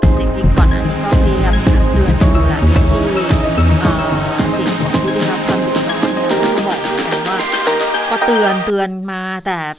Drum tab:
HH |----------------|xx-xxx-xxx-xxx-x|xxoxxxoxxxoxxxox|xxoxxxoxxxox----|
SH |----------------|----------------|----------------|xxxxxxxxxxxx----|
SD |o---o---o---o---|o---o---o---o---|o-o-o-o-o-o-o-oo|oooooooooo------|
BD |o---o---o---o---|o---o---o---o---|o---o---o---o---|o---o-----------|